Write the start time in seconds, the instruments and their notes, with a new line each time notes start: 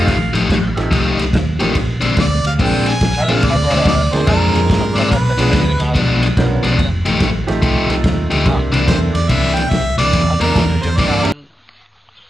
Already playing: overdriven electric guitar F3 A3 D#4 G4, harmonica F5
0.08 fingered electric bass A1, kick, snare, ride
0.33 fingered electric bass A1, overdriven electric guitar F3 A3 D#4 G4, snare, ride
0.50 fingered electric bass A1, kick, snare, ride
0.76 fingered electric bass A1, grand piano A3 C4 D#4 F4 G4, snare, ride
0.91 fingered electric bass C2, overdriven electric guitar F3 A3 D#4 G4, kick, snare, ride
1.18 fingered electric bass C2, snare, ride
1.33 fingered electric bass D#2, kick, snare, ride
1.60 fingered electric bass A1, overdriven electric guitar F3 A3 D#4 G4, grand piano A#3 C4 D4 F4 G4, snare, ride
1.75 fingered electric bass A#1, kick, snare, ride
2.01 fingered electric bass A#1, overdriven electric guitar A#2 G#3 C4 D4, snare, ride
2.17 fingered electric bass D2, harmonica D5, kick, snare, ride
2.43 fingered electric bass D2, harmonica F5, snare, ride
2.59 fingered electric bass A#1, overdriven electric guitar A#2 G#3 C4 D4, grand piano A#3 C4 D4 F4 G#4, kick, snare, ride
2.63 harmonica G5
2.86 harmonica G#5, snare, ride
3.01 fingered electric bass A#1, kick, snare, ride
3.23 harmonica E5
3.28 fingered electric bass A#1, overdriven electric guitar A#2 G#3 C4 D4, grand piano A#3 C4 D4 F4 G#4, harmonica F5, snare, ride
3.43 fingered electric bass D2, harmonica D5, kick, snare, ride
3.70 fingered electric bass D2, overdriven electric guitar A#2 G#3 C4 D4, snare, ride
3.85 fingered electric bass D2, harmonica D5, kick, snare, ride
4.12 fingered electric bass D2, grand piano A#3 C4 D4 F4 G#4, harmonica C5, snare, ride
4.27 fingered electric bass F2, overdriven electric guitar A#2 G#3 C4 D4, harmonica A#4, kick, snare, ride
4.53 fingered electric bass F2, grand piano A#3 C4 D4 F4 G#4, snare, ride
4.70 fingered electric bass G#2, kick, snare, ride
4.95 fingered electric bass G#2, overdriven electric guitar A#2 G#3 C4 D4, harmonica D5, ride
5.00 snare
5.11 fingered electric bass B1, harmonica B4, kick, snare, ride
5.37 fingered electric bass B1, overdriven electric guitar B2 F3 G#3 D4, grand piano B3 C#4 D4 F4 G#4, snare, ride
5.53 fingered electric bass D2, kick, snare, ride
5.80 fingered electric bass D2, snare, ride
5.94 fingered electric bass B1, overdriven electric guitar B2 F3 G#3 D4, kick, snare, ride
6.23 snare, ride
6.37 fingered electric bass B1, grand piano B3 C#4 D4 F4 A#4, kick, snare, ride
6.63 fingered electric bass B1, overdriven electric guitar B2 F3 G#3 D4, snare, ride
6.79 fingered electric bass F1, kick, snare, ride
7.05 fingered electric bass A1, overdriven electric guitar F3 A3 D#4 G4, snare, ride
7.20 fingered electric bass A1, kick, snare, ride
7.47 fingered electric bass A1, grand piano A3 C4 D#4 F4 G4, snare, ride
7.62 fingered electric bass C2, overdriven electric guitar F3 A3 D#4 G4, kick, snare, ride
7.89 fingered electric bass C2, grand piano A3 C4 D#4 F4 A4, snare, ride
8.04 fingered electric bass D#2, kick, snare, ride
8.30 fingered electric bass D2, overdriven electric guitar F3 A3 D#4 G4, snare, ride
8.46 fingered electric bass C2, grand piano A#3 C4 D4 E4 G4, kick, snare, ride
8.72 fingered electric bass C2, overdriven electric guitar C3 E3 A#3 D4, snare, ride
8.87 fingered electric bass E2, grand piano A#3 C4 D4 E4 A4, harmonica C5, kick, snare, ride
9.14 fingered electric bass E2, harmonica D5, snare, ride
9.29 fingered electric bass C2, overdriven electric guitar C3 E3 A#3 D4, harmonica E5, kick, snare, ride
9.55 harmonica G5, snare, ride
9.70 fingered electric bass C2, harmonica E5, kick, snare, ride
9.98 fingered electric bass C2, overdriven electric guitar C3 E3 A#3 D4, harmonica D5, snare, ride
10.13 fingered electric bass E2, kick, snare, ride
10.40 fingered electric bass E2, overdriven electric guitar C3 E3 A#3 D4, harmonica A#4, snare, ride
10.55 fingered electric bass E2, kick, snare, ride
10.82 fingered electric bass E2, harmonica C5, snare, ride
10.97 fingered electric bass G2, overdriven electric guitar C3 E3 A#3 D4, harmonica D5, kick, snare, ride
11.23 fingered electric bass G2, grand piano A#3 C4 D4 E4 G4, harmonica A#4, snare, ride